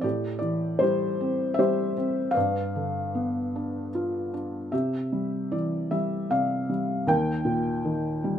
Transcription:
felt piano
0.01 A2 G4 D5
0.39 E3 D5
0.79 G3 G4 C5
0.83 E4
1.21 C4
1.54 E5
1.59 G3 G4 C5
1.98 C4
2.31 B4 D5 F5
2.37 G2
2.76 D3
3.15 B3
3.56 D4
3.95 F4
4.34 D4
4.72 C3 G4 E5
5.12 G3
5.52 E3 D5
5.91 G3 E5
6.30 C3 D5 F5
6.69 G3
7.07 D#2 A#4 G5
7.45 A#2
7.85 D#3
8.24 G3

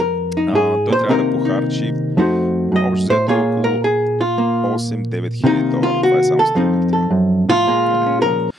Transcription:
hollow-body jazz guitar
Already playing: F2 G#3 C4
0.00 A#4
0.37 D#4
0.53 G#2 G#4
0.90 A#2 C5
1.09 C3 D#3 A#3 D#4 A#4
1.45 D#4
2.17 F2 A3 D#4 F#4 C5
2.72 F#2 D#5
3.10 A2 C5
3.28 A#2 A#3 F4 G#4 C#5
3.64 A#4
3.84 G#4
4.21 F4
4.38 A#3
5.44 C3 D#3 A#3 D#4
5.83 F4
6.03 F#4
6.39 A4
6.55 F2 F3 C4 D#4
6.93 A4
7.11 F#2
7.49 A2 F4
7.67 A#2 G#3
8.06 C#4
8.22 F3 A#4

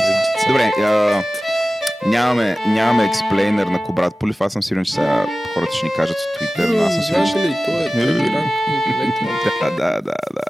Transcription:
violin
Already playing: E5
0.37 A4
0.73 C5
1.08 D5
1.44 E5
1.82 D5
2.01 C5
2.19 A#4
2.59 A3 A4
4.94 D4 A4
5.30 A#4
5.66 C5
6.02 C#5
6.38 D5
6.58 F5
6.75 E5
7.14 D4
7.34 D5
7.51 E5
7.86 D5
8.20 A4
9.26 F4 A#4
9.61 C5

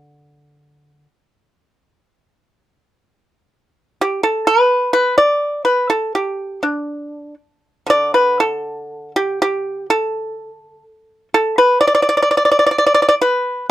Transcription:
pipa
Already playing: D3
4.01 G4
4.23 A4
4.47 B4
4.93 B4
5.18 D5
5.65 B4
5.90 A4
6.15 G4
6.63 D4
7.86 D3 D5
8.14 B4
8.40 A4
9.16 G4
9.42 G4
9.90 A4
11.34 A4
11.58 B4
11.81 D5
11.87 D5
11.95 D5
12.02 D5
12.09 D5
12.17 D5
12.22 D5
12.31 D5
12.37 D5
12.45 D5
12.52 D5
12.59 D5
12.66 D5
12.71 D5
12.78 D5
12.86 D5
12.94 D5
13.02 D5
13.09 D5
13.21 B4

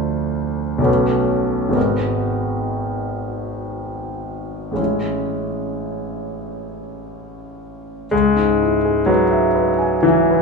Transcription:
grand piano
Already playing: D2 A3 D4 F4 C5
0.78 B1 A3 C#4
0.84 F#4 B4
1.69 G#1 G#3 B3
1.73 F#4 A#4
4.71 A1 G#3 C#4
4.76 E4 C#5
8.11 C#2 G#3
8.36 G#2
8.62 E4
8.85 G#4
9.06 F#3 B4
9.31 E5
9.55 B4
9.79 G#5
10.03 E3 E5
10.30 B4

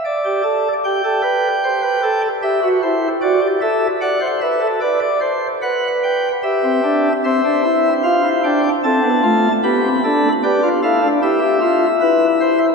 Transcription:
pipe organ
0.05 D5
0.25 G4
0.43 A4
0.84 G4 G5
1.04 A4
1.22 B4
1.64 C5
1.82 B4
2.03 A4
2.42 G4 E5
2.63 F#4
2.83 E4 C5
3.22 F#4 D5
3.42 G4
3.61 A4 E5
4.01 D5 F#5
4.21 C5
4.41 B4 E5
4.61 A4
4.81 B4 D5
5.01 D5
5.21 C5
5.62 B4 F#5
6.03 G5
6.43 G4 E5
6.63 C4
6.83 D4
7.24 C4 C5 E5
7.44 D4
7.64 E4
8.03 F4 F5
8.24 E4
8.44 D4 G5
8.84 C4 A4 A5
9.03 B3
9.23 A3 F4
9.63 B3 G4 B5
9.84 C4
10.04 D4 A4
10.43 G4 B4 D5
10.63 F4
10.82 E4 A4 F5
11.03 D4
11.22 E4 G4 E5
11.42 G4
11.61 F4
12.01 E4 B4
12.40 C5

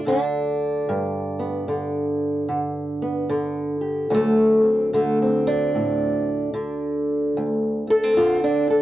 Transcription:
steel-string acoustic guitar
Already playing: D2 F#3
0.06 D3 D4
0.89 G2
1.39 B3
1.68 D3
2.49 D3
3.02 B3
3.29 D3
3.81 G4
4.10 D2 D3 F#3
4.14 A3
4.61 C4
4.93 D3 A3
5.22 C4
5.47 D4
5.75 A2
6.54 D3
7.37 D2
7.87 A3 A4
8.03 C4
8.17 D3 F4
8.44 D4
8.70 A4

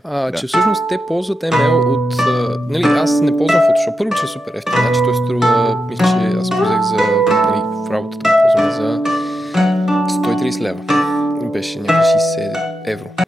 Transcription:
guzheng
0.54 A4
1.52 B2 B4
2.19 D5
2.83 D3 D5
3.49 E5
4.11 D5
4.66 D5
4.73 B2 B4
5.42 A4
5.71 F#4
5.99 F#3
6.04 F#4
6.51 A4
6.98 B4
7.27 A2
7.31 A4
8.25 E5
8.57 D3 D5
9.05 D5
9.54 F#3 F#5
9.88 D4
10.23 F#4
10.89 D3 D5
11.54 B4
11.88 E3 E5
12.54 F#5
13.18 F#3 F#5

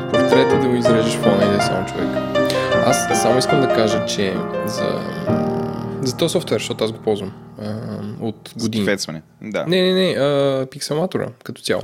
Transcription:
upright piano
Already playing: G#1 C3 C4 F4 F5
0.14 C3 C4 F4 D5
0.32 A#4
0.50 A#1 G#4
0.85 D3 A#3 F4 D#5
1.23 D3 A#3 F4 D5
1.41 D#5
1.59 C2 F5
2.00 C3 G3 D#4
2.16 D#5
2.35 C3 G3 D#4 D5
2.54 C5
2.71 A#1 D5
2.90 F5
3.11 F3 G#3 F4 G5
3.30 D#5
3.49 F3 G#3 F4 F5
3.70 D#5
3.90 A#1 D5
4.35 F3 G#3 F4
4.54 C5
4.78 F3 G#3 F4 D5
5.27 D#1 A#1 G3 A#3 D#4 G4 D#5

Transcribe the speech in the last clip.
портрет и да го изрежеш фона и да е само човек. Аз да. само искам да кажа, че за, за този софтуер, защото аз го ползвам а, от години. Стефецване. Да. Не, не, не, а, пикселматора като цяло.